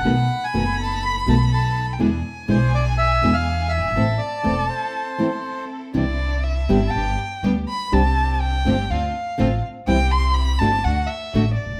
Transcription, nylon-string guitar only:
\new Staff \with { instrumentName = "Nylon-string guitar" } { \time 4/4 \key a \minor \tempo 4 = 122 <b, dis a b fis'>8 r8 <b, dis a b fis'>8 r4 <b, dis a b fis'>8 r4 | <b, d gis b e'>8 r8 <b, d gis b e'>8 r4 <b, d gis b e'>8 r4 | <e a c' e'>8 r8 <e a c' e'>8 r4 <e a c' e'>8 r4 | \key c \major <c e g d' e'>8 r4 <d g b d' g'>8 r4 <d g b d' g'>8 r8 |
<c g c' d' g'>8 r4 <d a c' f'>8 r4 <d a c' f'>8 r8 | <c e g c' e'>8 r4 <d a d' fis'>8 r4 <d a d' fis'>8 r8 | }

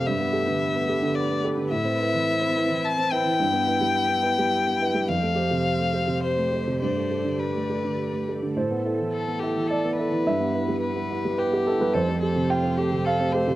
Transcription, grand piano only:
\new Staff \with { instrumentName = "Grand piano" } { \time 3/4 \key a \minor \tempo 4 = 107 << { r2. | r2. | r2. | r2. |
r2. | c''2 d''4 | e''2 b'16 g'16 a'16 b'16 | c''4 g''4 f''4 | } \\ { g,16 b16 <g' a'>16 d8 b16 <g' a'>16 d8 b16 <g' a'>16 d16 | a,16 c'16 <e' b'>16 e8 c'16 <e' b'>16 e8 c'16 <e' b'>16 e16 | g,16 b16 <e' b'>16 g8 b16 <e' b'>16 g8 b16 <e' b'>16 g16 | f,16 a16 <g' c''>16 c8 a16 <g' c''>16 c8 a16 <g' c''>16 c16 |
g,16 a16 <g' a'>16 d8 a16 <g' a'>16 d8 a16 <g' a'>16 d16 | a,16 b16 <e' a'>16 e8 b16 <e' a'>16 e8 b16 <e' a'>16 e16 | g,16 b16 <e' b'>16 g8 b16 <e' b'>16 g8 b16 <e' b'>16 g16 | f,16 c'16 <g' a'>16 c8 c'16 <g' a'>16 c8 c'16 <g' a'>16 c16 | } >> }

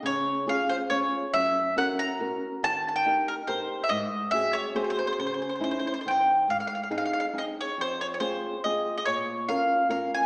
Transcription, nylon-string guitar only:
\new Staff \with { instrumentName = "Nylon-string guitar" } { \time 3/4 \key cis \minor \tempo 4 = 140 cis4 <cis' eis' gis'>4 <cis' eis' gis'>4 | fis,4 <cis' fis' ais'>4 <cis' fis' ais'>4 | dis4 <dis' g' ais'>4 <dis' g' ais'>4 | gis,4 <bis fis' gis'>4 <bis fis' gis'>4 |
cis4 <cis' dis' e'>4 dis4 | \key aes \major aes,4 <c' ees' aes'>4 <c' ees' aes'>4 | f,4 <c' f' aes'>4 <c' f' aes'>4 | bes,4 <des' f' bes'>4 <des' f' bes'>4 | }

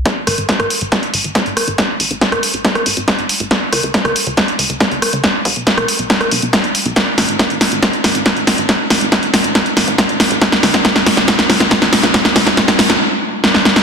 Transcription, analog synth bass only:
\new Staff \with { instrumentName = "Analog synth bass" } { \clef bass \time 4/4 \key gis \minor \tempo 4 = 139 r8 gis,,16 gis,,16 r16 gis,,16 r16 gis,,16 r8 gis,,16 gis,,16 r16 gis,,16 r16 gis,,16 | r8 gis,,16 gis,,16 r16 gis,,16 r16 gis,,16 r8 gis,,16 gis,,16 r16 gis,,16 r16 gis,,16 | r8 cis,16 cis,16 r16 cis,16 r16 cis,16 r8 cis,16 cis,16 r16 cis,16 r16 cis,16 | r8 b,,16 b,,16 r16 b,,16 r16 b,,16 r8 b,,16 b,,16 r16 b,,16 r16 b,,16 |
r8 gis,,16 gis,,16 r16 gis,,16 r16 gis,,16 r8 gis,,16 gis,,16 r16 gis,,16 r16 gis,,16 | r8 gis,,16 gis,,16 r16 gis,,16 r16 gis,,16 r8 gis,,16 gis,,16 r16 gis,,16 r16 gis,,16 | r8 cis,16 cis,16 r16 cis,16 r16 cis,16 r8 cis,16 cis,16 r16 cis,16 r16 cis,16 | r8 b,,16 b,,16 r16 b,,16 r16 b,,16 r2 | }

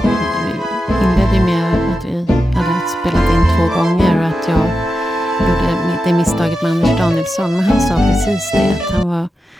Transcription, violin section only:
\new Staff \with { instrumentName = "Violin section" } { \time 4/4 \key a \minor \tempo 4 = 106 c'''4 b''8 c'''2 r8 | r8 b''4 c'''4 d'''16 c'''16 b''8 a''8~ | a''2. d''4 | \key a \major e''8 cis''8 e''8 gis''8 fis''8 e''4 d''8 | }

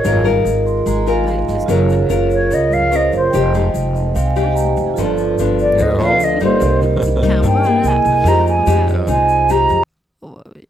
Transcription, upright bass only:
\new Staff \with { instrumentName = "Upright bass" } { \clef bass \time 4/4 \key f \minor \tempo 4 = 146 aes,,4 aes,,4 aes,,4. g,,8 | ges,,4 ges,,4 des,4. ges,,8 | f,,4 f,,4 c,4. f,,8 | g,,4 g,,4 d,4. g,,8 |
c,4 c,4 g,4 c,8 c,8 | f,4 f,4 c,4. f,8 | }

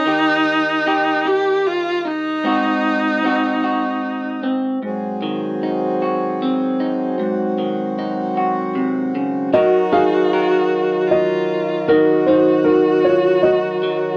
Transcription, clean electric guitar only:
\new Staff \with { instrumentName = "Clean electric guitar" } { \time 3/4 \key aes \mixolydian \tempo 4 = 76 << { <ees' g'>4 <ees' g'>8 ees'4 ees'8 | <c' ees' ges'>4 <c' ees' ges'>8 ges'4 c'8 | r4 ees'8 ges'8 c'8 ees'8 | r4 ees'8 ges'4. |
bes'4 bes'2 | ges'4 r2 | } \\ { ees2. | aes,2. | aes,8 ees2~ ees8 | aes,8 ees4. c8 des8 |
ees8 ees'2~ ees'8 | ees8 ees'2 ges8 | } >> }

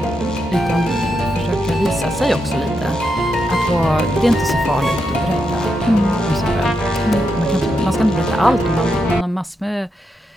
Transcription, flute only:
\new Staff \with { instrumentName = "Flute" } { \time 4/4 \key d \minor \tempo 4 = 182 r4. g''4 a''4. | r4 a''4 g''8 a''8 r4 | r4 c'''4 bes''8 c'''8 r4 | r4 bes''4 a''8 cis'''8 r4 |
r1 | r1 | r1 | }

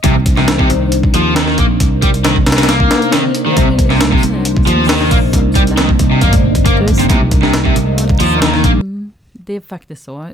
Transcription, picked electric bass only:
\new Staff \with { instrumentName = "Picked electric bass" } { \clef bass \time 4/4 \key c \minor \tempo 4 = 136 c,4. c,4 ees,4 bes,,8 | c,4. c,4 r4. | c,4. c,4 ees,4 bes,,8 | c,4. c,8 g,,2 |
c,4. c,4 ees,4 bes,,8 | }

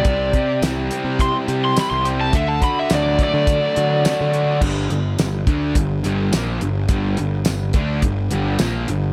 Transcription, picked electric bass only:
\new Staff \with { instrumentName = "Picked electric bass" } { \clef bass \time 4/4 \key c \lydian \tempo 4 = 105 c,8 r8 c,8 r16 c8 r16 c8 r16 c,8. | d,8 r8 d,8 r16 d8 r16 d8 r16 d8. | g,,8 g,,8 g,,8 d,8 g,,8 g,,8 bes,,8 g,,8 | g,,8 g,,8 g,,8 d,8 g,,8 g,,8 bes,,8 g,,8 | }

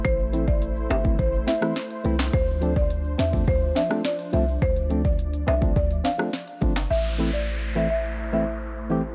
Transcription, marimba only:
\new Staff \with { instrumentName = "Marimba" } { \time 4/4 \key a \minor \tempo 4 = 105 c''8 r16 d''16 r8 e''16 r16 c''16 r16 e''16 r4 r16 | c''8 r16 d''16 r8 e''16 r16 c''16 r16 e''16 r16 d''16 r16 e''16 r16 | c''8 r16 d''16 r8 e''16 r16 d''16 r16 f''16 r4 r16 | e''8 r16 d''16 r8 e''16 e''16 r8 e''16 r4 r16 | }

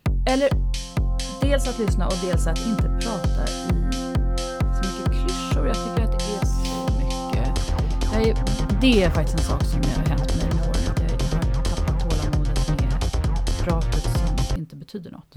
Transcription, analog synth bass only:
\new Staff \with { instrumentName = "Analog synth bass" } { \clef bass \time 4/4 \key c \phrygian \tempo 4 = 132 r1 | r1 | r1 | r1 |
r8 f,,16 f,,16 r8 f,,16 f,,16 r8 f,,16 f,,16 r8 f,,16 f,,16 | r8 bes,,16 bes,,16 r8 ees,,16 ees,,16 r8 f,,16 f,,16 r8 f,,16 f,,16 | r8 f,,16 f,,16 r8 f,,16 f,,16 r8 f,,16 f,,16 r8 f,,16 f,,16 | r8 bes,,16 bes,,16 r8 ees,,16 ees,,16 r8 f,,16 f,,16 r8 g,,16 g,,16 | }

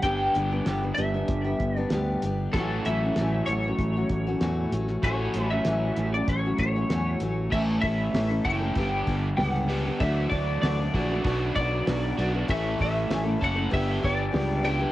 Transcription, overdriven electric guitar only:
\new Staff \with { instrumentName = "Overdriven electric guitar" } { \time 4/4 \key a \mixolydian \tempo 4 = 96 <g, d g b d' g'>1 | <a, e a cis' a'>1 | <a, e a cis' a'>1 | <a, e a cis' a'>4. <a, e a cis' a'>8 <g, d g b d' g'>4. <g, d g b d' g'>8 |
<d fis a d' fis'>4. <d fis a d' fis'>8 <b, fis b d' fis'>4. <b, fis b d' fis'>8 | <a, e a cis' a'>4. <a, e a cis' a'>8 <g, d g b d' g'>4. <g, d g b d' g'>8 | }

